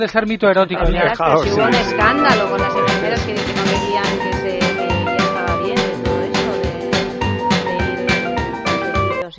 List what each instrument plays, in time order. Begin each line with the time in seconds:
0.27 closed hi-hat
0.56 closed hi-hat
0.85 closed hi-hat
1.14 closed hi-hat
1.42 upright bass G1, steel-string acoustic guitar G2 D3 F3 B3 D4 G4, kick, closed hi-hat
1.59 steel-string acoustic guitar F3 B3 D4 G4, clean electric guitar B4 G5, muted upright bass stroke, closed hi-hat
1.70 upright bass B1, steel-string acoustic guitar F3 B3 D4, clean electric guitar B4 G5, snare, closed hi-hat
1.75 steel-string acoustic guitar G4
1.88 steel-string acoustic guitar F3 B3 D4 G4, clean electric guitar B4 G5, muted upright bass stroke, closed hi-hat
2.00 upright bass C2, steel-string acoustic guitar G2 D3 F3 B3 D4 G4, clean electric guitar G4 E5, kick, closed hi-hat
2.16 steel-string acoustic guitar F3 B3 D4 G4, clean electric guitar G4 E5, muted upright bass stroke, closed hi-hat
2.28 upright bass D2, steel-string acoustic guitar F3 B3 D4 G4, clean electric guitar G4 E5, kick, snare, closed hi-hat
2.46 steel-string acoustic guitar F3 B3 D4 G4, clean electric guitar B4 D5, muted upright bass stroke, closed hi-hat
2.58 upright bass E2, steel-string acoustic guitar G2 D3 F3 B3 D4 G4, clean electric guitar B4 D5, kick, closed hi-hat
2.74 steel-string acoustic guitar F3 B3 D4 G4, clean electric guitar B4 D5, muted upright bass stroke, closed hi-hat
2.87 upright bass B1, steel-string acoustic guitar F3 B3 D4 G4, clean electric guitar G5, snare, closed hi-hat
3.03 steel-string acoustic guitar F3 B3 D4 G4, muted upright bass stroke, closed hi-hat
3.16 upright bass G1, steel-string acoustic guitar G2 D3 F3 B3 D4 G4, kick, snare
3.33 steel-string acoustic guitar F3 B3 D4 G4, muted upright bass stroke, snare
3.45 upright bass D2, steel-string acoustic guitar F3 B3 D4 G4, kick, snare
3.56 snare
3.62 steel-string acoustic guitar F3 B3 D4 G4, muted upright bass stroke, snare
3.74 upright bass G1, steel-string acoustic guitar G2 D3 F3 B3 D4 G4, clean electric guitar A#5, kick, crash
3.91 steel-string acoustic guitar F3 B3 D4 G4, muted upright bass stroke, closed hi-hat
4.03 upright bass B1, steel-string acoustic guitar G2 D3 F3 B3 D4 G4, snare, closed hi-hat
4.19 steel-string acoustic guitar F3 B3 D4 G4, clean electric guitar A#5, muted upright bass stroke, closed hi-hat
4.31 upright bass D2, steel-string acoustic guitar F3 B3 D4 G4, clean electric guitar G5, kick, closed hi-hat
4.48 steel-string acoustic guitar F3 B3 D4 G4, muted upright bass stroke, closed hi-hat
4.60 upright bass E2, steel-string acoustic guitar G2 D3 F3 B3 D4 G4, clean electric guitar G5, snare, closed hi-hat
4.76 steel-string acoustic guitar F3 B3 D4 G4, clean electric guitar F5, closed hi-hat
4.88 steel-string acoustic guitar G2 D3 F3 B3 D4 G4, upright bass G2, clean electric guitar A#5, kick, closed hi-hat
5.06 steel-string acoustic guitar F3 B3 D4 G4, clean electric guitar F5, closed hi-hat
5.18 upright bass E2, steel-string acoustic guitar G2 D3 F3 B3 D4 G4, clean electric guitar D5, snare, closed hi-hat
5.34 steel-string acoustic guitar F3 B3 D4 G4, clean electric guitar G5, muted upright bass stroke, closed hi-hat
5.46 upright bass F2, steel-string acoustic guitar F3 B3 D4 G4, clean electric guitar D5, kick, closed hi-hat
5.63 steel-string acoustic guitar F3 B3 D4 G4, clean electric guitar B4, closed hi-hat
5.75 upright bass D2, steel-string acoustic guitar G2 D3 F3 B3 D4 G4, snare, closed hi-hat
5.93 upright bass F2, steel-string acoustic guitar F3 B3 D4 G4, closed hi-hat
6.04 upright bass G1, steel-string acoustic guitar G2 D3 F3 B3 D4 G4, kick, closed hi-hat
6.22 steel-string acoustic guitar F3 B3 D4 G4, muted upright bass stroke, closed hi-hat
6.34 upright bass B1, steel-string acoustic guitar G2 D3 F3 B3 D4 G4, snare, closed hi-hat
6.50 steel-string acoustic guitar F3 B3 D4 G4, muted upright bass stroke, snare, closed hi-hat
6.63 upright bass D2, steel-string acoustic guitar F3 B3 D4 G4, kick, closed hi-hat
6.80 steel-string acoustic guitar F3 B3 D4 G4, muted upright bass stroke, closed hi-hat
6.91 upright bass E2, steel-string acoustic guitar G2 D3 F3 B3 D4 G4, snare, closed hi-hat
7.08 steel-string acoustic guitar F3 B3 D4 G4, muted upright bass stroke, closed hi-hat
7.21 steel-string acoustic guitar G2 D3 F3 B3 D4 G4, upright bass G2, clean electric guitar A#5, kick, closed hi-hat
7.38 steel-string acoustic guitar F3 B3 D4 G4, closed hi-hat
7.50 upright bass E2, steel-string acoustic guitar G2 D3 F3 B3 D4 G4, snare, closed hi-hat
7.66 steel-string acoustic guitar F3 B3 D4 G4, clean electric guitar A#5, closed hi-hat
7.78 upright bass F2, steel-string acoustic guitar F3 B3 D4 G4, clean electric guitar G5, kick, closed hi-hat
7.96 steel-string acoustic guitar F3 B3 D4 G4, muted upright bass stroke, closed hi-hat
8.07 steel-string acoustic guitar G2 D3 F3 B3 D4 G4, clean electric guitar G5, kick, snare, closed hi-hat
8.24 upright bass D2, steel-string acoustic guitar F3 B3 D4 G4, clean electric guitar F5, closed hi-hat
8.37 upright bass C2, steel-string acoustic guitar C3 G3 A#3 E4 G4, clean electric guitar A#5, kick, closed hi-hat
8.53 steel-string acoustic guitar A#3 E4 G4, clean electric guitar G5, muted upright bass stroke, closed hi-hat
8.65 upright bass E2, steel-string acoustic guitar C3 G3 A#3 E4 G4, clean electric guitar D5, snare, closed hi-hat
8.82 steel-string acoustic guitar A#3 E4 G4, clean electric guitar G5, muted upright bass stroke, closed hi-hat
8.94 upright bass G2, steel-string acoustic guitar G3 A#3 E4 G4, clean electric guitar D5, kick, closed hi-hat
9.11 steel-string acoustic guitar A#3 E4 G4, clean electric guitar C5, closed hi-hat